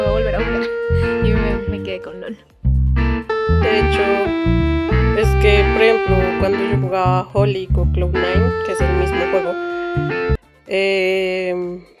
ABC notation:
X:1
M:4/4
L:1/16
Q:"Swing 16ths" 1/4=93
K:Dm
V:1 name="Alto saxophone"
c2 B12 z2 | z4 A2 G4 E4 A2 | G12 z4 | z2 A4 G4 F4 A2 |]
V:2 name="Clean electric guitar"
z2 [B,FA]2 z2 [B,FA] z [B,FA] z6 z | z2 [B,EA] z3 [B,EA]2 [B,EA]2 z4 [B,EA]2 | z2 [B,EA]2 z2 [B,EA] z [B,EA] z6 z | z2 [CFA]2 z2 [CFA] z [CFA]2 z4 [CFA] z |]
V:3 name="Fingered electric bass" clef=bass
G,,,3 z2 F,,, z B,,, G,,, z G,, z4 z | C,,3 z2 E,, z D,, z3 B,,, D,, z =B,,, z | C,,3 z2 B,,, z G,, z C, z C, z C, z ^C,, | D,,2 z F,, z2 D,,2 z4 z D, z ^C,, |]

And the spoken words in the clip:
voy a volver a jugar. Y me, me quedé con LOL. De hecho, es que, por ejemplo, cuando yo jugaba Holly o Cloud9, que es el mismo juego, eh,